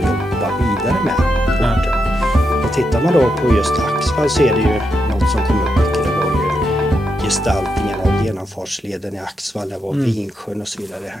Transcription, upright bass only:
X:1
M:4/4
L:1/8
Q:"Swing" 1/4=210
K:G
V:1 name="Upright bass" clef=bass
G,,,8 | E,,,8 | D,,8 | D,,8 |
C,,8 | D,,8 | G,,,8 | G,,, z6 z |]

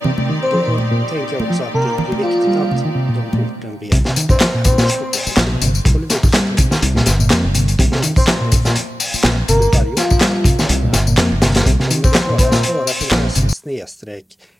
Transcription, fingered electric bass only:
X:1
M:4/4
L:1/16
Q:"Swing 16ths" 1/4=124
K:Cm
V:1 name="Fingered electric bass" clef=bass
z16 | z16 | C,, z8 z3 B,,, z G,,, z | C,, z6 z C,, z G,,,2 F,, G,,,2 z |
C,, z8 z3 B,,, z G,,, z | C,, z6 z C,, z G,,,2 F,, G,,,2 z | C,, z8 z3 B,,, z G,,, z |]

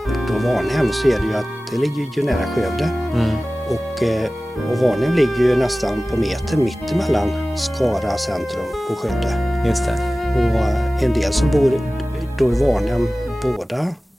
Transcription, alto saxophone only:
X:1
M:4/4
L:1/16
Q:"Swing" 1/4=53
K:Ab
V:1 name="Alto saxophone"
G6- G z F2 E2 d2 B2 | G6- G z E2 D2 c2 A2 | F6 E4- E z =B2 ^G2 |]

